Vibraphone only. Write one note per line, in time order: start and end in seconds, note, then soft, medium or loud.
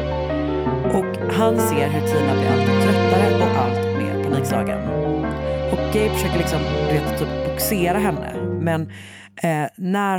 0.00 0.17 C5 medium
0.30 0.53 D4 medium
0.48 0.71 F#4 medium
1.21 1.45 A4 medium
1.39 1.63 F4 medium
1.76 2.00 A#4 medium
2.12 2.36 D4 medium
2.31 2.54 G4 medium
3.04 3.28 A4 medium
3.22 3.46 F4 medium
3.59 3.82 A#4 medium
3.95 4.19 D4 medium
4.14 4.37 G4 medium
4.87 5.10 A4 medium
5.05 5.29 D#4 medium
5.42 5.65 C5 medium
5.78 6.02 D4 medium
5.96 6.20 F#4 medium
6.70 6.93 A4 medium
6.88 7.12 D#4 medium
7.24 7.48 C5 medium
7.61 7.85 D4 medium
7.79 8.03 F#4 medium
8.34 8.51 F4 medium